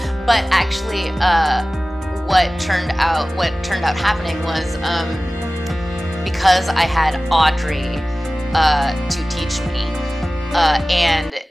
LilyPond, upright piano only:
\new Staff \with { instrumentName = "Upright piano" } { \time 4/4 \key ees \lydian \tempo 4 = 106 g8 c'8 g8 ees'8 g8 g8 ees'8 ees'8 | f8 ees'8 f8 bes8 f8 bes8 f8 ees'8 | f8 bes8 f8 bes8 f8 ees'8 f8 bes8 | f8 c'8 f8 d'8 f8 c'8 f8 c'8 |
f8 d'8 f8 c'8 f8 d'8 d'8 d'8 | }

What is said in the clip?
But actually, uh, what turned out what turned out happening was um, because I had Audrey uh, to teach me. Uh, and